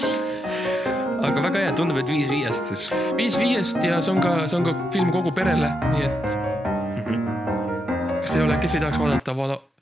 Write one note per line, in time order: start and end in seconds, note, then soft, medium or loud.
0.03 0.28 G#3 medium
0.03 0.83 D#4 medium
0.03 0.28 C5 medium
0.44 0.70 F#3 medium
0.44 0.64 D#5 medium
0.65 0.85 C#5 medium
0.85 1.11 G#3 medium
0.85 1.06 C4 medium
0.85 1.11 C5 medium
1.06 1.26 A#3 medium
1.26 1.52 F3 medium
1.26 1.46 C4 medium
1.26 1.52 A#4 medium
1.47 1.67 C#4 medium
1.67 1.93 F#3 medium
1.67 1.93 D#4 medium
1.67 1.88 G#4 medium
1.87 2.07 F#4 medium
2.08 2.34 D#3 medium
2.08 2.34 F#4 medium
2.29 2.50 G#4 medium
2.49 2.76 G#3 medium
2.49 2.76 F4 medium
2.49 2.76 A#4 medium
2.91 3.17 F#3 medium
2.91 3.12 D#4 medium
2.91 3.17 C5 medium
3.12 3.32 C#4 medium
3.33 3.59 F3 medium
3.33 3.53 C4 medium
3.33 3.59 C#5 medium
3.54 3.74 A#3 medium
3.75 4.01 D#3 medium
3.75 3.95 C4 medium
3.75 4.01 D#5 medium
3.96 4.16 C#4 medium
4.17 4.42 C#3 medium
4.17 4.42 D#4 medium
4.17 4.97 F5 medium
4.58 4.84 C3 medium
4.58 4.78 F4 medium
4.79 4.99 F#4 medium
4.99 5.25 C3 medium
4.99 5.79 F4 medium
4.99 5.25 G#5 medium
5.41 5.67 D#2 medium
5.41 5.61 G5 medium
5.61 5.82 F5 medium
5.82 6.08 C2 medium
5.82 7.43 D#4 medium
5.82 6.02 D#5 medium
6.03 6.23 C#5 medium
6.24 6.49 G#2 medium
6.24 6.44 C5 medium
6.44 6.64 C#5 medium
6.65 6.91 G2 medium
6.65 7.45 D#5 medium
7.06 7.26 A#2 medium
7.26 7.47 G#2 medium
7.47 7.73 G2 medium
7.47 8.27 D#4 medium
7.47 7.67 C5 medium
7.68 7.88 A#4 medium
7.88 8.14 F2 medium
7.88 8.09 C5 medium
8.09 8.29 C#5 medium
8.29 8.50 D#2 medium
8.29 9.11 G4 medium
8.29 8.56 D#5 medium
8.49 8.76 C#2 medium
8.70 8.96 G5 medium
8.91 9.12 D#2 medium
9.12 9.20 F2 medium
9.12 9.20 F4 medium
9.12 9.20 F5 medium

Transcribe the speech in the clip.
aga väga hea, tundub, et viis viiest siis. viis viiest ja see on ka, see on ka film kogu perele, nii et mm. -hmm. Kas ei ole, kes ei tahaks vaadata vana,